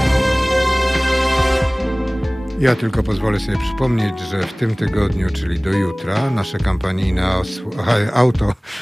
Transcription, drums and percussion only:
0.06 kick loud
0.06 closed hi-hat medium
0.36 closed hi-hat soft
0.52 closed hi-hat medium
0.76 closed hi-hat soft
0.93 finger snap medium
0.93 snare loud
0.93 closed hi-hat medium
1.21 closed hi-hat soft
1.39 kick medium
1.39 closed hi-hat medium
1.62 kick loud
1.62 closed hi-hat soft
1.80 closed hi-hat medium
2.08 closed hi-hat soft
2.23 kick medium
2.23 closed hi-hat medium
2.50 closed hi-hat soft
2.67 finger snap medium
2.67 snare loud
2.67 closed hi-hat medium
2.93 kick medium
2.93 closed hi-hat soft
3.11 closed hi-hat medium
3.36 closed hi-hat soft
3.54 kick loud
3.54 closed hi-hat medium
3.84 closed hi-hat soft
4.00 closed hi-hat medium
4.25 closed hi-hat soft
4.41 finger snap medium
4.41 snare loud
4.41 closed hi-hat medium
4.70 closed hi-hat soft
4.87 kick medium
4.87 closed hi-hat medium
5.10 kick medium
5.10 closed hi-hat soft
5.28 closed hi-hat medium
5.56 closed hi-hat soft
5.72 closed hi-hat medium
5.98 closed hi-hat medium
6.16 finger snap medium
6.16 snare loud
6.16 closed hi-hat medium
6.42 closed hi-hat soft
6.59 kick medium
6.59 closed hi-hat medium
6.83 closed hi-hat soft
7.03 kick medium
7.03 closed hi-hat medium
7.31 closed hi-hat soft
7.47 closed hi-hat medium
7.72 closed hi-hat soft
7.89 finger snap medium
7.89 snare loud
7.89 closed hi-hat medium
8.17 closed hi-hat soft
8.35 kick medium
8.35 closed hi-hat medium

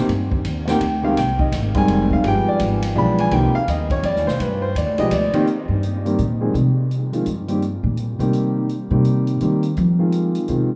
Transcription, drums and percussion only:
0.09 kick soft
0.09 ride medium
0.32 kick medium
0.45 kick soft
0.45 hi-hat pedal medium
0.45 ride medium
0.67 snare medium
0.67 ride soft
0.81 kick soft
0.81 ride medium
1.17 kick soft
1.17 snare soft
1.17 ride medium
1.39 kick medium
1.52 kick soft
1.52 snare soft
1.52 hi-hat pedal medium
1.52 ride medium
1.74 kick medium
1.74 ride medium
1.88 kick soft
1.88 ride medium
2.11 kick medium
2.24 kick soft
2.24 ride medium
2.59 kick soft
2.59 hi-hat pedal medium
2.59 ride medium
2.82 ride medium
2.96 kick soft
3.18 ride medium
3.31 kick soft
3.31 ride medium
3.68 kick soft
3.68 hi-hat pedal medium
3.68 ride medium
3.90 kick medium
3.90 ride medium
4.03 kick soft
4.03 ride medium
4.16 snare soft
4.28 snare soft
4.39 kick soft
4.39 ride medium
4.75 kick soft
4.75 hi-hat pedal medium
4.75 ride medium
4.98 ride medium
5.11 kick soft
5.11 hi-hat pedal medium
5.11 ride medium
5.33 ride medium
5.47 closed hi-hat soft
5.83 closed hi-hat soft
6.06 closed hi-hat soft
6.18 closed hi-hat soft
6.55 closed hi-hat soft
6.91 closed hi-hat soft
7.13 closed hi-hat soft
7.26 closed hi-hat soft
7.48 closed hi-hat soft
7.62 closed hi-hat soft
7.97 closed hi-hat soft
8.20 closed hi-hat soft
8.33 closed hi-hat soft
8.69 closed hi-hat soft
9.05 closed hi-hat soft
9.27 closed hi-hat soft
9.40 closed hi-hat soft
9.63 closed hi-hat soft
9.77 closed hi-hat soft
10.12 closed hi-hat soft
10.35 closed hi-hat soft
10.48 closed hi-hat soft

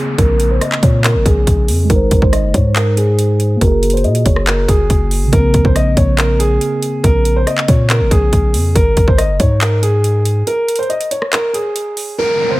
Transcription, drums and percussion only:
0.18 kick loud
0.18 closed hi-hat medium
0.40 closed hi-hat medium
0.61 cross-stick medium
0.61 closed hi-hat medium
0.72 clap medium
0.83 kick loud
0.83 closed hi-hat medium
1.04 clap loud
1.04 closed hi-hat medium
1.26 kick loud
1.26 closed hi-hat medium
1.47 kick medium
1.47 closed hi-hat medium
1.68 open hi-hat medium
1.90 kick loud
1.90 closed hi-hat medium
2.11 kick loud
2.11 closed hi-hat medium
2.22 kick loud
2.33 cross-stick medium
2.33 closed hi-hat medium
2.54 kick loud
2.54 closed hi-hat medium
2.76 clap loud
2.76 closed hi-hat medium
2.97 closed hi-hat medium
3.19 closed hi-hat medium
3.40 closed hi-hat medium
3.61 kick loud
3.61 closed hi-hat medium
3.83 closed hi-hat medium
3.90 closed hi-hat medium
3.97 closed hi-hat soft
4.04 closed hi-hat soft
4.15 closed hi-hat medium
4.26 kick loud
4.26 closed hi-hat medium
4.36 cross-stick medium
4.47 clap loud
4.47 closed hi-hat medium
4.68 kick loud
4.68 closed hi-hat medium
4.90 kick loud
4.90 closed hi-hat medium
5.11 open hi-hat medium
5.33 kick loud
5.33 closed hi-hat medium
5.54 kick medium
5.54 closed hi-hat medium
5.65 kick loud
5.76 cross-stick medium
5.76 closed hi-hat medium
5.97 kick loud
5.97 closed hi-hat medium
6.18 clap loud
6.18 closed hi-hat medium
6.40 closed hi-hat medium
6.61 closed hi-hat medium
6.83 closed hi-hat medium
7.04 kick loud
7.04 closed hi-hat medium
7.25 closed hi-hat medium
7.47 cross-stick medium
7.47 closed hi-hat medium
7.58 clap medium
7.68 kick loud
7.68 closed hi-hat medium
7.90 clap loud
7.90 closed hi-hat medium
8.11 kick loud
8.11 closed hi-hat medium
8.33 kick loud
8.33 closed hi-hat medium
8.54 open hi-hat medium
8.76 kick loud
8.76 closed hi-hat medium
8.97 kick medium
8.97 closed hi-hat medium
9.08 kick loud
9.18 cross-stick medium
9.18 closed hi-hat medium
9.40 kick loud
9.40 closed hi-hat medium
9.61 clap loud
9.61 closed hi-hat medium
9.83 closed hi-hat medium
10.04 closed hi-hat medium
10.25 closed hi-hat medium
10.47 closed hi-hat medium
10.68 closed hi-hat medium
10.76 closed hi-hat medium
10.83 closed hi-hat soft
10.90 closed hi-hat soft
11.01 closed hi-hat medium
11.11 closed hi-hat medium
11.22 cross-stick medium
11.33 clap loud
11.33 closed hi-hat medium
11.54 closed hi-hat medium
11.76 closed hi-hat medium
11.97 open hi-hat medium

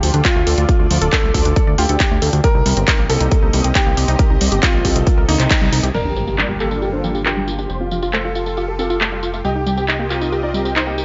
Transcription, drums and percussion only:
0.03 open hi-hat loud
0.14 closed hi-hat medium
0.25 kick loud
0.25 clap loud
0.25 closed hi-hat medium
0.47 open hi-hat medium
0.58 closed hi-hat medium
0.69 kick loud
0.69 closed hi-hat medium
0.91 open hi-hat loud
1.02 closed hi-hat medium
1.13 kick loud
1.13 clap loud
1.13 closed hi-hat medium
1.34 kick medium
1.34 open hi-hat medium
1.45 closed hi-hat medium
1.56 kick loud
1.56 closed hi-hat medium
1.78 open hi-hat medium
1.89 closed hi-hat medium
2.00 kick loud
2.00 clap loud
2.00 closed hi-hat medium
2.22 open hi-hat medium
2.33 closed hi-hat medium
2.44 kick loud
2.44 closed hi-hat medium
2.66 open hi-hat loud
2.77 closed hi-hat medium
2.88 kick loud
2.88 clap loud
2.88 closed hi-hat medium
3.10 open hi-hat medium
3.21 closed hi-hat medium
3.31 kick loud
3.31 closed hi-hat medium
3.53 open hi-hat medium
3.64 closed hi-hat medium
3.75 kick loud
3.75 clap loud
3.75 closed hi-hat medium
3.97 open hi-hat medium
4.08 closed hi-hat medium
4.19 kick loud
4.19 closed hi-hat medium
4.41 open hi-hat loud
4.52 closed hi-hat medium
4.63 kick loud
4.63 clap loud
4.63 closed hi-hat medium
4.85 kick medium
4.85 open hi-hat medium
4.96 closed hi-hat medium
5.07 kick loud
5.07 closed hi-hat medium
5.29 open hi-hat medium
5.40 clap soft
5.40 closed hi-hat medium
5.51 kick loud
5.51 clap loud
5.51 closed hi-hat medium
5.73 open hi-hat medium
5.84 closed hi-hat medium
5.95 crash medium
5.95 tambourine soft
6.16 tambourine medium
6.27 tambourine soft
6.38 clap loud
6.38 tambourine soft
6.60 clap soft
6.60 tambourine medium
6.71 tambourine soft
6.82 tambourine soft
7.04 tambourine medium
7.15 tambourine soft
7.26 clap loud
7.26 tambourine soft
7.48 tambourine medium
7.59 tambourine soft
7.70 tambourine soft
7.91 tambourine medium
8.03 tambourine soft
8.13 clap loud
8.13 tambourine soft
8.35 tambourine medium
8.46 tambourine soft
8.57 tambourine soft
8.79 tambourine medium
8.90 tambourine soft
9.01 clap loud
9.01 tambourine soft
9.23 tambourine medium
9.34 tambourine soft
9.45 tambourine soft
9.66 tambourine medium
9.78 tambourine soft
9.88 clap loud
9.88 tambourine soft
10.10 clap soft
10.10 tambourine medium
10.21 tambourine soft
10.32 tambourine soft
10.54 tambourine medium
10.65 tambourine soft
10.76 clap loud
10.76 tambourine soft
10.98 tambourine medium

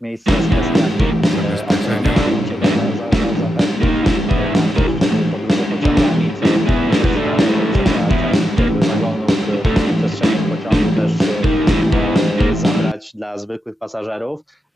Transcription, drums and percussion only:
0.28 kick loud
0.28 snare loud
0.28 crash medium
0.52 kick loud
0.75 snare loud
0.75 crash medium
1.00 kick loud
1.23 snare loud
1.23 crash medium
1.70 snare loud
1.70 crash medium
2.06 kick loud
2.16 kick loud
2.16 snare loud
2.16 crash medium
2.64 snare loud
2.64 crash medium
3.13 kick loud
3.13 snare loud
3.13 crash medium
3.59 snare loud
3.59 crash medium
3.83 kick loud
4.06 kick loud
4.06 snare loud
4.06 crash medium
4.31 kick loud
4.55 snare loud
4.55 crash medium
4.78 kick loud
5.01 snare loud
5.01 crash medium
5.50 snare loud
5.50 crash medium
5.85 kick loud
5.97 kick loud
5.97 snare loud
5.97 crash medium
6.45 snare loud
6.45 crash medium
6.69 kick loud
6.92 snare loud
6.92 crash medium
7.04 kick loud
7.39 snare loud
7.39 crash medium
7.75 kick loud
7.86 kick loud
7.86 snare loud
7.86 crash medium
8.11 kick loud
8.33 snare loud
8.33 crash medium
8.58 kick loud
8.82 snare loud
8.82 crash medium
9.28 snare loud
9.28 crash medium
9.65 kick loud
9.76 kick loud
9.76 snare loud
9.76 crash medium
10.23 snare loud
10.23 crash medium
10.72 kick loud
10.72 snare loud
10.72 crash medium
11.20 snare loud
11.20 crash medium
11.44 kick loud
11.67 kick loud
11.67 snare loud
11.67 crash medium
11.92 kick loud
12.16 snare loud
12.16 crash medium
12.40 kick loud
12.65 snare loud
12.65 crash medium

